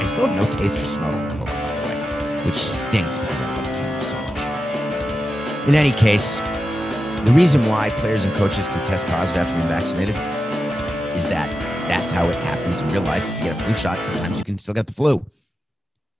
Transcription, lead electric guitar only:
X:1
M:4/4
L:1/16
Q:1/4=166
K:Dlyd
V:1 name="Lead electric guitar"
g4 z12 | f2 d4 d4 c4 =c2- | =c4 c4 e4 e3 z | f2 d4 d4 c4 c2- |
c4 e4 c4 c3 z | f2 d4 d4 c4 =c2 | =g2 e4 e4 d4 =c2 | f2 d4 d2 d6 e2- |
e12 z4 | [K:Alyd] e4 =g2 e2 B2 A6 |]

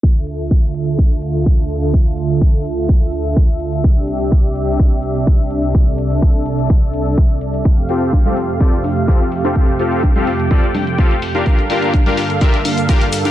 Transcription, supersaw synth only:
X:1
M:4/4
L:1/16
Q:1/4=126
K:Dm
V:1 name="Supersaw synth"
z16 | z16 | z16 | z16 |
z2 [CFGAf]2 z [CFGAf] z2 [CFGAd] z3 [CFGAf] z2 [CFGAf]- | [CFGAf] z [CFGAf]2 z [CFGAf] z2 [CFGAd] z3 [CFGAf] z2 [DFGBf]- | [DFGBf] z [DFGBf]2 z [DFGBf] z2 [DFGBe] z3 [DFGBf] z2 [DFGBf] |]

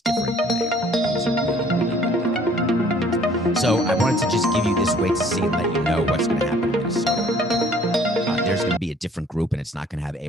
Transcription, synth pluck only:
X:1
M:4/4
L:1/16
Q:1/4=137
K:Bbm
V:1 name="Synth pluck"
f B B e B B f B B f B B f B B f | F F f F F g F f F F f F F e F F | e E E d E E e F F e F F e F F e | A A f A A f A e F F c F F B F F |
f B B e B B f B B f B B f B B f |]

